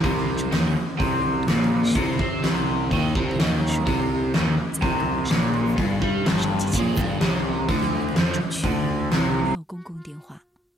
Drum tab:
HH |o---o---o---o---|o---o---o---o---|o---o---o---o---|o---o---o---o---|
SD |-o--o-------o---|----o-------o---|----o-------o---|----o-------o---|
BD |o-------o-------|o-o-----o-o-----|o-------o-------|o-o-----o-o-----|

HH |o---o---o---o---|
SD |-o--o-------o---|
BD |o-------o-------|